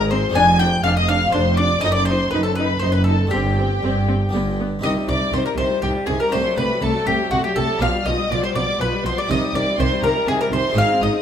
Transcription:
Already playing: G#1 G#2 G#3 C4 D#4 G#4
0.10 C4 C5 C6
0.30 C4 D4 G#4
0.34 F1 F2 D4 G#5 G#6
0.59 D4 G5 G6
0.83 F1 F2 D4 F5 F6
0.96 D#5 D#6
1.08 D4 F5 F6
1.32 F1 F2 D4 C5 C6
1.57 D4 D5 D6
1.79 F#1 F#2 C4 D#4 A4 D#5 D#6
1.83 F#2 D#4 D#5
1.92 D5 D6
2.05 D#4 C5 C6
2.31 F#1 F#2 D#4 B4 B5
2.43 A4 A5
2.55 D#4 B4 B5
2.79 F#1 F#2 D#4 C5 C6
2.92 B4 B5
3.04 D#4 A4 A5
3.27 C4 D4 G4
3.31 G1 G2 C4 G4 G5
3.58 C4
3.81 G1 G2 C4
4.08 C4
4.29 G2 B3 D4 G4
4.33 G1 G2 B3
4.59 B3
4.79 C4 D#4 G4
4.83 C2 C3 D#3 D#5 D#6
4.96 G3
5.08 C2 C3 D#3 D5 D6
5.21 G3
5.33 C2 C3 D#3 C5 C6
5.44 G3 A#4 A#5
5.57 C2 C3 D#3 C5 C6
5.70 G3
5.82 C2 C3 D#3 G4 G5
5.95 G3
6.06 C2 C3 D#3 G#4 G#5
6.18 G3 A#4 A#5
6.28 C3 A3 D4 F#4 C5
6.33 C2 C3 A3 C6
6.45 F#3
6.56 C2 C3 A3 B4 B5
6.70 F#3
6.81 C2 C3 A3 A4 A5
6.95 F#3
7.06 C2 C3 A3 G4 G5
7.19 F#3
7.31 C2 C3 A3 F#4 F#5
7.43 F#3 G4 G5
7.56 C2 C3 A3 A4 A5
7.68 F#3
7.79 B1 B2 F3 D4 G4 F5 F6
7.94 G3
8.06 B1 B2 F3 D#5 D#6
8.19 G3
8.30 B1 B2 F3 D5 D6
8.42 G3 C5 C6
8.55 B1 B2 F3 D5 D6
8.68 G3
8.80 B1 B2 F3 B4 B5
8.93 G3
9.04 B1 B2 F3 C5 C6
9.18 G3 D5 D6
9.26 C2 C3 C4 D#4 G4 D#5 D#6
9.30 C3 D#3 D#5
9.43 G3
9.53 C2 C3 D#3 D5 D6
9.67 G3
9.78 C2 C3 D#3 C5 C6
9.92 G3
10.02 C2 C3 D#3 A#4 A#5
10.16 G3
10.27 C2 C3 D#3 G#4 G#5
10.40 G3 A#4 A#5
10.51 C2 C3 D#3 C5 C6
10.66 G3
10.70 G#3 C4 D#4
10.75 G#1 G#2 D#4 G#4 F5 F6
10.90 C4
11.00 G#1 G#2 D#4 D#5 D#6
11.14 C4

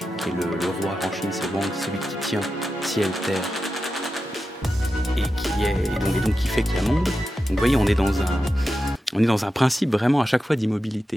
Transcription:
Already playing: A2 E3 F#3 A3 C#4 E4 F#4 A4 C#5 B5, riser
0.01 closed hi-hat
0.21 clap, closed hi-hat
0.42 closed hi-hat
0.52 cross-stick
0.62 clap, closed hi-hat
0.80 E3 F#3 A3 C#4 E4 F#4 A4 C#5 F#5, closed hi-hat
1.02 clap, closed hi-hat
1.13 cross-stick
1.22 closed hi-hat
1.40 C#3 F3 G#3 B3 C#4 F4 G#4 B4 F5, clap, closed hi-hat
1.45 G#4
1.62 clap, closed hi-hat
1.83 clap, closed hi-hat
2.03 clap, closed hi-hat
2.23 clap, closed hi-hat
2.42 F3 G#3 B3 C#4 G#4, clap, closed hi-hat
2.63 clap, closed hi-hat
2.83 F#2 F#3 C#4 E4 F#4 A#4 E5, clap, closed hi-hat
3.01 E3 F#3 A#3 C#4 E4 F#4 A#4 G#5, clap, closed hi-hat
3.05 F#4
3.14 clap
3.24 clap, closed hi-hat
3.34 clap
3.44 clap, closed hi-hat
3.55 clap
3.64 clap, closed hi-hat
3.75 clap
3.84 clap, closed hi-hat
3.95 clap
4.03 E3 F#3 A#3 C#4 E4, clap, closed hi-hat
4.13 E3 F#3 A#3 C#4, clap
4.17 A#4
4.24 high tom
4.35 snare
4.55 mid tom
4.64 B1 D#4 F#4 A#4 B4 F#5 F#6, kick, closed hi-hat, crash, sub drop
4.85 closed hi-hat
5.05 closed hi-hat
5.25 kick, closed hi-hat
5.45 G#5, snare, closed hi-hat
5.56 G#5
5.65 closed hi-hat
5.76 kick
5.85 closed hi-hat
5.96 cross-stick
6.05 B1 D#4 F#4 A#4 B4 F#5 F#6, cross-stick, open hi-hat
6.25 A1 E4 F#4 A4 C#5 B5 B6, kick, closed hi-hat
6.46 closed hi-hat
6.66 closed hi-hat
6.77 snare
6.86 B5, kick, closed hi-hat
6.97 cross-stick
7.06 snare, closed hi-hat
7.26 closed hi-hat
7.37 kick
7.47 closed hi-hat
7.57 A1 E4 F#4 A4 C#5 A5 C#6 A6, cross-stick
7.67 open hi-hat
7.78 B5
7.87 C#2 C#4 F4 G#4 B4 F5 F6, kick, closed hi-hat
8.07 closed hi-hat
8.27 closed hi-hat
8.47 kick, closed hi-hat
8.67 G#5, snare, closed hi-hat
8.78 G#5
8.87 closed hi-hat

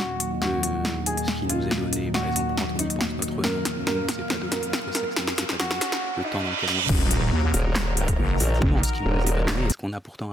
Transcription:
0.00 D#2 A#2 F#3 D#4 F#4, riser
0.20 closed hi-hat
0.42 F#4, snare
0.63 closed hi-hat
0.85 snare
1.06 G#4, closed hi-hat
1.17 closed hi-hat
1.28 snare
1.50 F4, closed hi-hat
1.71 snare
1.93 closed hi-hat
2.14 F#4, snare
2.36 closed hi-hat
2.58 snare
2.79 D#4, closed hi-hat
2.90 closed hi-hat
3.01 snare
3.22 closed hi-hat
3.44 A#4 F5, snare
3.65 snare, closed hi-hat
3.87 A#4, snare
4.09 snare, closed hi-hat
4.30 snare
4.52 A#4, snare, closed hi-hat
4.63 closed hi-hat
4.73 snare
4.95 A#4, snare, closed hi-hat
5.16 snare
5.27 snare
5.38 snare, closed hi-hat
5.49 snare
5.60 F#4, snare
5.71 snare
5.81 snare, closed hi-hat
5.92 snare
6.03 reverse cymbal
6.24 D#4
6.68 snare
6.79 mid tom
6.89 D#1 D#3 D#4 F#4 A#4, kick, crash, impact
7.11 closed hi-hat
7.32 D#2
7.54 D#1, open hi-hat
7.75 snare, clap
7.97 closed hi-hat
8.08 kick, closed hi-hat
8.19 F#1
8.40 A#1, open hi-hat
8.62 F#1, kick
8.83 closed hi-hat
9.05 D#1
9.27 open hi-hat
9.48 snare, clap

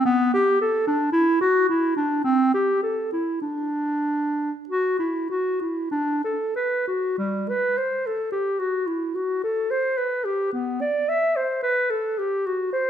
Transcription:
0.05 B3
0.33 G4
0.61 A4
0.87 D4
1.12 E4
1.41 F#4
1.69 E4
1.96 D4
2.24 C4
2.54 G4
2.83 A4
3.12 E4
3.42 D4
4.69 F#4
4.99 E4
5.30 F#4
5.61 E4
5.91 D4
6.24 A4
6.56 B4
6.87 F#4
7.18 G3
7.49 B4
7.77 C5
8.06 A4
8.32 G4
8.59 F#4
8.87 E4
9.15 F#4
9.44 A4
9.70 C5
9.97 B4
10.24 G4
10.52 B3
10.81 D5
11.09 E5
11.36 C5
11.63 B4
11.90 A4
12.18 G4
12.46 F#4
12.72 C5

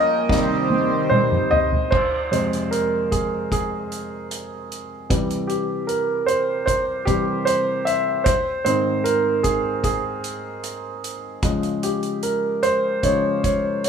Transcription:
Already playing: F3 G3 A#3 C#4 F4 A#4 C#5 D#5 G5
0.29 C3 D#3 G3 C4 D#4 G4 C5, kick, snare
0.70 high tom
1.10 C5, mid tom
1.32 mid tom
1.51 D#5, floor tom
1.72 floor tom
1.91 C5, kick, crash
2.31 F2 C3 G#3 C5, closed hi-hat
2.53 closed hi-hat
2.71 A#4, closed hi-hat
3.11 G#4, kick, closed hi-hat
3.52 G#4, kick, closed hi-hat
3.92 closed hi-hat
4.31 closed hi-hat
4.72 closed hi-hat
5.09 C3 E3 G3, kick, closed hi-hat
5.30 closed hi-hat
5.47 G4, closed hi-hat
5.87 A#4, closed hi-hat
6.26 C5, closed hi-hat
6.66 C5, kick, closed hi-hat
7.05 C3 E3 G3 G4, kick, closed hi-hat
7.45 C5, closed hi-hat
7.85 E5, closed hi-hat
8.24 C5, kick, closed hi-hat
8.65 G#2 D#3 C4 C5, closed hi-hat
9.04 A#4, closed hi-hat
9.43 G#4, kick, closed hi-hat
9.84 G#4, kick, closed hi-hat
10.24 closed hi-hat
10.64 closed hi-hat
11.04 closed hi-hat
11.43 C#3 F3 G#3, kick, closed hi-hat
11.63 closed hi-hat
11.83 G4, closed hi-hat
12.03 closed hi-hat
12.23 A#4, closed hi-hat
12.63 C5, closed hi-hat
13.03 C#3 F3 G#3 C#5, kick, closed hi-hat
13.44 C#5, kick, closed hi-hat
13.84 C#5, closed hi-hat

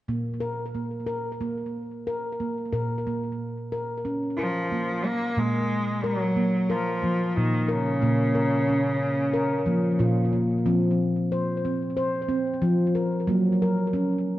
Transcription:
0.08 A#2 A#3
0.40 A#4
0.75 A#3
1.07 A#4
1.41 A#3
2.07 A#4
2.40 A#3
2.73 A#2 A#4
3.07 A#3
3.72 A#4
4.05 C#4
4.37 F3 A#4
4.72 A#3
5.06 A#3
5.37 A#2 G#3 A#3
6.04 F#3 A#4
6.37 A#3
6.70 F3 A#4
7.02 F3 A#3
7.31 F3
7.36 A#2 D#3
7.68 C#3 A#4
8.02 A#2 A#3
8.35 A#4
8.69 C#4
9.34 A#4
9.66 F3 A#3
9.99 A#2 F4
10.33 A#3
10.66 F3 C4
11.32 C5
11.65 C4
11.97 C5
12.29 C4
12.62 F3
12.95 A#4
13.27 F#3 A#3
13.62 A#4
13.93 C#4

